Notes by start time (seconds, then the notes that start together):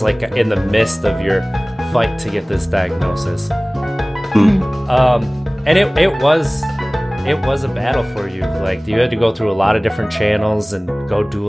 Already playing: B2 E4 F#4 B4
0.07 kick, closed hi-hat, cowbell
0.31 G#2 B4, cross-stick, closed hi-hat, cowbell
0.45 closed hi-hat
0.56 F#2 C#5, kick, closed hi-hat, cowbell
0.68 E4 F#4 B4, cross-stick
0.80 E2 D#5, cross-stick, closed hi-hat
0.93 closed hi-hat
1.04 E2 E4 G#4 B4 E5, kick, closed hi-hat, cowbell
1.29 B1 F#5, cross-stick, closed hi-hat
1.42 closed hi-hat
1.54 G#5, kick, closed hi-hat, cowbell
1.67 cross-stick
1.78 E2 E4 G#4 B4 G#5, closed hi-hat
1.92 E3, closed hi-hat
2.03 G#5, kick, closed hi-hat, cowbell
2.28 cross-stick, closed hi-hat, cowbell
2.41 closed hi-hat
2.52 E2, kick, closed hi-hat, cowbell
2.77 cross-stick, closed hi-hat
2.89 E4 G#4 B4, closed hi-hat
3.00 C#2 F4 G#4 C#5, kick, closed hi-hat, cowbell
3.25 G#1, cross-stick, closed hi-hat
3.38 closed hi-hat
3.50 F5, kick, closed hi-hat, cowbell
3.74 C#2 F4 G#4 C#5, closed hi-hat
3.83 F#5
3.87 C#3, closed hi-hat
3.99 G#5, kick, closed hi-hat, cowbell
4.15 B5
4.24 cross-stick, closed hi-hat, cowbell
4.32 G#5
4.37 closed hi-hat
4.48 C#2, kick, closed hi-hat, cowbell
4.60 F4 G#4 C#5, cross-stick
4.73 cross-stick, closed hi-hat
4.86 closed hi-hat
4.97 C#2 F#4 A4 C#5, kick, closed hi-hat, cowbell
5.22 C#2, cross-stick, closed hi-hat
5.34 closed hi-hat
5.46 kick, closed hi-hat, cowbell
5.58 cross-stick
5.70 C#2 F#4 A4 C#5 F#5, closed hi-hat
5.83 C#3, closed hi-hat
5.95 G#5, kick, closed hi-hat, cowbell
6.14 A5
6.20 cross-stick, closed hi-hat, cowbell
6.30 G#5, closed hi-hat
6.44 C#2, kick, closed hi-hat, cowbell
6.63 A5
6.69 cross-stick, closed hi-hat
6.79 F#4 A4 C#5 B5, closed hi-hat
6.93 B1 E4 F#4 B4 A5, kick, closed hi-hat, cowbell
7.11 G#5
7.18 F#2, cross-stick, closed hi-hat
7.27 F#5, closed hi-hat
7.43 G#5, kick, closed hi-hat, cowbell
7.67 B1 E4 F#4 B4, closed hi-hat
7.80 B2, closed hi-hat
7.92 F#5, kick, closed hi-hat, cowbell
8.17 cross-stick, closed hi-hat, cowbell
8.29 closed hi-hat
8.41 D#2 E5, kick, closed hi-hat, cowbell
8.54 E4 F#4 B4, cross-stick
8.66 cross-stick, closed hi-hat
8.79 closed hi-hat
8.90 E2 E4 G#4 B4 E5
9.16 E4 G#4 B4
9.41 E5
9.64 E2 E4 G#4 B4
9.90 F#5
10.02 E2 D#5
10.15 E5
10.39 E5
10.87 C#2 F4 G#4 B4 C#5
11.13 F4 G#4 C#5